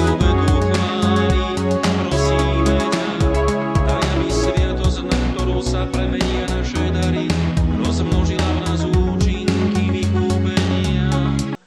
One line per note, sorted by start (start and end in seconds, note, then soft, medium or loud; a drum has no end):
0.00 0.13 E2 medium
0.00 0.19 E3 medium
0.00 0.19 B3 medium
0.00 0.14 E4 medium
0.00 0.14 G#4 medium
0.00 0.19 G#4 medium
0.00 0.14 B4 loud
0.00 0.19 D#5 medium
0.07 0.19 D#4 medium
0.07 closed hi-hat medium
0.21 0.86 F#2 loud
0.21 0.33 G#3 loud
0.21 2.10 G#3 medium
0.21 4.53 C#4 medium
0.21 2.10 F#4 loud
0.21 0.83 F#4 medium
0.21 0.83 G#4 medium
0.21 0.83 C#5 medium
0.21 kick loud
0.21 closed hi-hat medium
0.34 0.46 C#4 medium
0.48 0.60 F#4 medium
0.48 kick loud
0.48 closed hi-hat medium
0.62 0.74 G#3 medium
0.62 closed hi-hat medium
0.75 0.87 C#4 medium
0.75 snare loud
0.75 clap medium
0.75 closed hi-hat medium
0.89 1.01 F#4 medium
1.02 1.31 F#2 loud
1.02 1.15 G#3 medium
1.02 1.86 F#4 medium
1.02 1.86 G#4 medium
1.02 1.86 C#5 loud
1.02 closed hi-hat medium
1.16 closed hi-hat medium
1.30 1.42 F#4 loud
1.30 kick medium
1.30 closed hi-hat medium
1.57 1.76 F#2 loud
1.57 1.69 C#4 medium
1.57 closed hi-hat medium
1.71 closed hi-hat medium
1.84 2.03 F#2 loud
1.84 1.96 G#3 medium
1.84 snare loud
1.84 clap medium
1.84 closed hi-hat medium
1.98 2.10 C#4 medium
2.11 2.78 C#2 loud
2.11 4.55 C#3 medium
2.11 2.24 E4 medium
2.11 4.55 E4 medium
2.11 2.99 E4 loud
2.11 4.55 G#4 medium
2.11 2.99 G#4 medium
2.11 2.99 C#5 loud
2.11 open hi-hat medium
2.25 closed hi-hat medium
2.39 2.51 C#4 loud
2.39 closed hi-hat medium
2.66 2.78 G#3 medium
2.66 closed hi-hat medium
2.80 2.92 C#4 medium
2.80 closed hi-hat medium
2.93 3.06 E4 medium
2.93 snare loud
2.93 clap medium
2.93 closed hi-hat medium
3.07 3.19 G#3 medium
3.20 3.49 C#2 loud
3.20 3.33 C#4 medium
3.20 4.04 E4 medium
3.20 4.04 G#4 medium
3.20 4.04 C#5 loud
3.20 kick loud
3.20 closed hi-hat medium
3.34 3.46 E4 medium
3.34 closed hi-hat medium
3.48 3.60 G#3 medium
3.48 closed hi-hat medium
3.62 3.74 C#4 medium
3.75 3.95 C#2 loud
3.75 3.87 E4 medium
3.75 kick medium
3.75 closed hi-hat medium
3.89 4.01 G#3 medium
3.89 closed hi-hat medium
4.02 4.22 C#2 loud
4.02 4.15 C#4 medium
4.02 snare loud
4.02 clap medium
4.02 closed hi-hat medium
4.16 4.28 E4 medium
4.30 4.49 A#1 medium
4.30 4.51 E4 medium
4.30 4.51 G#4 medium
4.30 4.51 C#5 loud
4.30 open hi-hat medium
4.43 4.56 C#4 medium
4.43 closed hi-hat medium
4.57 4.95 B1 loud
4.57 8.90 B3 medium
4.57 4.69 C#4 loud
4.57 6.73 C#4 medium
4.57 6.73 F#4 medium
4.57 kick loud
4.57 closed hi-hat medium
4.71 4.83 B3 medium
4.84 4.96 F#3 medium
4.84 kick medium
4.84 closed hi-hat medium
4.98 5.10 C#4 medium
5.12 5.31 B1 loud
5.12 5.24 B3 medium
5.12 snare loud
5.12 closed hi-hat medium
5.25 5.37 F#3 medium
5.39 5.58 B1 loud
5.39 5.51 C#4 medium
5.39 closed hi-hat medium
5.53 5.65 B3 medium
5.66 5.85 B1 loud
5.66 closed hi-hat medium
5.80 5.92 C#4 medium
5.93 6.13 B1 loud
5.93 6.06 B3 medium
5.93 closed hi-hat medium
6.21 6.40 B1 loud
6.21 snare loud
6.21 closed hi-hat medium
6.34 6.46 B3 medium
6.48 6.67 B1 medium
6.48 6.60 F#3 medium
6.48 closed hi-hat medium
6.75 7.14 E2 loud
6.75 8.91 E3 medium
6.75 6.87 D#4 loud
6.75 8.91 D#4 medium
6.75 8.91 G#4 medium
6.75 closed hi-hat medium
6.89 7.01 G#3 medium
7.03 closed hi-hat medium
7.16 7.28 D#4 medium
7.30 7.49 E2 loud
7.30 7.42 G#3 medium
7.30 snare loud
7.30 closed hi-hat medium
7.44 7.56 E4 medium
7.57 7.76 E2 loud
7.57 7.69 D#4 medium
7.57 kick medium
7.57 closed hi-hat medium
7.71 7.83 G#3 medium
7.84 8.04 E2 loud
7.84 7.96 E4 medium
7.84 closed hi-hat medium
8.12 8.31 E2 loud
8.12 8.24 G#3 medium
8.12 kick medium
8.12 closed hi-hat medium
8.39 8.58 E2 loud
8.39 8.51 D#4 medium
8.39 snare loud
8.39 closed hi-hat medium
8.66 8.85 E2 medium
8.66 8.78 E4 medium
8.66 closed hi-hat medium
8.80 8.92 D#4 medium
8.94 9.32 F#2 loud
8.94 10.83 G#3 medium
8.94 11.55 C#4 medium
8.94 9.06 F#4 loud
8.94 10.83 F#4 medium
8.94 kick loud
8.94 closed hi-hat medium
9.07 9.19 C#4 medium
9.21 9.33 G#3 medium
9.21 kick medium
9.21 closed hi-hat medium
9.34 9.46 F#4 medium
9.48 9.67 F#2 loud
9.48 9.60 C#4 medium
9.48 snare loud
9.48 closed hi-hat medium
9.62 9.74 G#3 medium
9.75 9.94 F#2 medium
9.75 9.87 F#4 medium
9.75 closed hi-hat medium
9.89 10.01 C#4 medium
10.03 10.22 F#2 loud
10.03 closed hi-hat medium
10.16 10.28 F#4 medium
10.30 10.49 F#2 medium
10.30 10.42 C#4 medium
10.30 closed hi-hat medium
10.57 10.86 F#2 loud
10.57 snare loud
10.57 closed hi-hat medium
10.71 10.83 C#4 medium
10.84 11.42 C#2 medium
10.84 11.55 C#3 medium
10.84 10.96 G#3 medium
10.84 11.55 E4 medium
10.84 11.55 G#4 medium
10.84 closed hi-hat medium
11.12 11.24 C#4 loud
11.12 closed hi-hat medium
11.25 11.37 G#3 medium
11.39 closed hi-hat medium